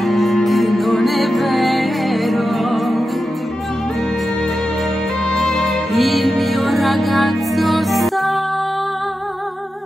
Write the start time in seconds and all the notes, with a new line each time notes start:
Already playing: A#2
0.03 G#3 F4
0.90 D#3 A#3 F4
1.81 G3 D#4
2.26 G#3
2.68 A#3
3.10 C4 F4
3.25 D#4
3.51 D#2 G4
3.90 G3 D#4 A#4
4.30 D#2
4.70 G3 D#4
5.09 D#2 C5
5.50 G3 D#4
5.89 G2 A#3 D#4 A#4
6.29 A#3 D#4
6.69 G2 D#4
7.10 A#3 D#4
7.49 G2
7.86 A#3 D#4 G4
8.00 F4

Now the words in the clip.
che non è vero il mio ragazzo sa